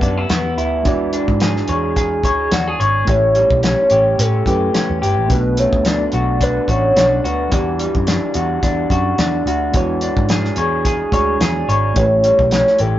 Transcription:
Already playing: C#3 G3 B3 E4 G4 C#5
0.01 F#2 D4, kick, closed hi-hat
0.17 E4
0.30 E2 B3, snare, closed hi-hat
0.57 D2 E4, closed hi-hat
0.83 E2 E3 G#3 D4 F#4, kick, closed hi-hat
0.88 D5
1.13 D4, closed hi-hat
1.28 G#2, kick
1.40 G#4, snare, closed hi-hat
1.57 snare
1.68 E2 G#4 C#5, closed hi-hat
1.96 G#4, kick, closed hi-hat
2.24 D2 C#5, kick, closed hi-hat
2.51 E2 F#4 D5, snare, closed hi-hat
2.67 G#4
2.80 G#1 C#5, closed hi-hat
3.05 A1 A2 A3 E4 G4, kick, closed hi-hat
3.10 C#5
3.35 G3, closed hi-hat
3.50 B1, kick
3.63 C#4 C#5, snare, closed hi-hat
3.90 A1 G4, closed hi-hat
4.19 A2 C#4 A4, closed hi-hat
4.46 F#2 A3 E4 G4 B4, kick, closed hi-hat
4.74 C#4, snare, closed hi-hat
4.90 E2
5.02 G1 G4, closed hi-hat
5.17 A1
5.27 B1 B2 A3 D4 F#4, kick, closed hi-hat
5.32 B4
5.57 A3 C#5, closed hi-hat
5.73 D2, kick
5.85 D4 D5, snare, closed hi-hat
6.12 B1 F#4 D5, closed hi-hat
6.41 D4 B4, kick, closed hi-hat
6.68 A1 F#4 C#5, kick, closed hi-hat
6.96 B1 D4, snare, closed hi-hat
7.24 D2 F#4 B4, closed hi-hat
7.49 E2 E3 G3 E4 F#5, kick, closed hi-hat
7.54 G4 D5
7.79 G3, closed hi-hat
7.95 F#2, kick
8.07 D4, snare, closed hi-hat
8.34 E2 F#4, closed hi-hat
8.63 E2 D4, kick, closed hi-hat
8.90 F#2 F#4, kick, closed hi-hat
9.18 E2 D4, snare, closed hi-hat
9.46 D2 F#4, closed hi-hat
9.72 E2 E3 G#3 D4 F#4, kick, closed hi-hat
9.77 C#5
10.01 D4, closed hi-hat
10.17 G#2, kick
10.29 G#4, snare, closed hi-hat
10.45 snare
10.56 E2 G#4 C#5, closed hi-hat
10.85 G#4, kick, closed hi-hat
11.11 D2 G#3 D4 F#4 C#5 D5, kick, closed hi-hat
11.40 E2 G#4 D5, snare, closed hi-hat
11.68 G#1 C#5, closed hi-hat
11.94 A1 A2 A3 E4 G4 C#5, kick, closed hi-hat
11.99 B4
12.05 C#5
12.24 G3, closed hi-hat
12.39 B1, kick
12.51 C#4 C#5, snare, closed hi-hat
12.67 snare
12.79 A1 G4 A4, closed hi-hat

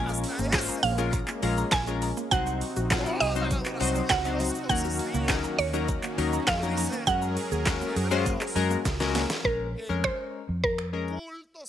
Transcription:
Already playing: A#1 G#3 A#3 C#4 F4 A#4 G#5
0.09 G#4, shaker
0.24 open hi-hat, shaker
0.39 G#1 A#3, shaker
0.53 G#3 C#4 F4 G#4 C5, kick, snare, clap, closed hi-hat, shaker
0.68 A#5, shaker
0.83 A#1 A#3 F5, open hi-hat, shaker
0.98 G#3 C#4 F4 G#4 A#4, shaker
1.13 A#5, kick, closed hi-hat, shaker
1.28 A#3, clap, shaker
1.42 A#1 G#3 C#4 F4 G#4 A#4, open hi-hat, shaker
1.57 A#5, shaker
1.71 A#1 G#5, kick, snare, clap, closed hi-hat, shaker
1.87 G#3 C#4 F4 G#4 A#4, shaker
2.02 A#5, open hi-hat, shaker
2.17 A#3, shaker
2.31 C2 C3 F#3 C4 D#4 F#4 C5 F#5, kick, closed hi-hat, shaker
2.46 F#5, shaker
2.61 open hi-hat, shaker
2.76 A#1 F#4, shaker
2.90 F#3 C4 D#4 F4 F#5, kick, snare, clap, closed hi-hat, shaker
3.06 F#3, shaker
3.20 C2 F#4 D#5, open hi-hat, shaker
3.35 F#3 C4 D#4 C5, shaker
3.51 F#3, kick, closed hi-hat, shaker
3.65 F#4, clap, shaker
3.80 C2 F#3 C4 D#4 C5 F#5, open hi-hat, shaker
3.95 F#3, shaker
4.09 C#2 F#4 F#5, kick, snare, clap, closed hi-hat, shaker
4.25 F#3 C4 D#4 C5 F#5, shaker
4.40 F#3, open hi-hat, shaker
4.55 shaker
4.69 D#2 D#3 F#3 A#3 C#4 D#4 A#4 F#5, kick, closed hi-hat, shaker
4.84 F#4, shaker
4.99 open hi-hat, shaker
5.14 C#2 A#3, shaker
5.28 F#3 C#4 D#4 F#4 A#4, kick, snare, clap, closed hi-hat, shaker
5.44 A#5, shaker
5.59 D#2 A#3 C#5, open hi-hat, shaker
5.73 F#3 C#4 D#4 F#4 A#4, shaker
5.88 A#5, kick, closed hi-hat, shaker
6.03 A#3, clap, shaker
6.18 D#2 F#3 C#4 D#4 F#4 A#4, open hi-hat, shaker
6.33 A#5, shaker
6.47 F2 F5, kick, snare, clap, closed hi-hat, shaker
6.62 F#3 C#4 D#4 F#4 A#4, shaker
6.77 A#5, open hi-hat, shaker
6.92 A#3, shaker
7.07 F#2 F#3 G#3 C#4 F#4 G#4 A#4 F#5, kick, closed hi-hat, shaker
7.22 A#5, shaker
7.37 open hi-hat, shaker
7.51 D#2 G#4, shaker
7.66 G#3 C#4 F#4 A#4 A#5, kick, snare, clap, closed hi-hat, shaker
7.81 A#3, shaker
7.96 F#2 G#4, open hi-hat, shaker
8.11 G#3 C#4 F#4 C5, shaker
8.26 A#3, kick, closed hi-hat, shaker
8.41 G#4, clap, shaker
8.55 F#2 G#3 C#4 F#4 A#4 A#5, open hi-hat, shaker
8.70 A#3, shaker
8.85 C#2 G#4, kick, snare, closed hi-hat, shaker
9.00 G#3 C#4 F#4 A#4 A#5, snare, shaker
9.15 A#3, snare, open hi-hat, shaker
9.30 snare, shaker
9.44 A#1 G#3 C#4 A#4, kick
9.89 F2 G#3 C#4 A#4
10.04 C5, finger snap, kick
10.49 F2
10.64 A#4, kick
10.78 finger snap
10.93 G#3 C#4 A#4

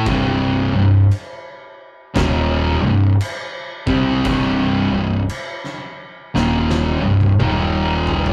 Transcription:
0.06 C1 C2 G2 C3, kick, crash
0.73 C1 C2 G2
1.11 crash
2.15 D#1 D#2 A#2 D#3, kick, snare, crash
2.82 C1 C2 G2
3.21 crash
3.87 C2 C3 G3 C4, kick
4.25 C1 C2 G2 C3, kick, crash
4.91 C1 C2 G2
5.29 crash
5.64 snare
6.34 D#1 D#2 A#2 D#3, snare
6.70 snare
7.01 C1 C2 G2
7.21 high tom
7.39 D#1 D#2 A#2 D#3, mid tom
8.07 floor tom
8.26 floor tom

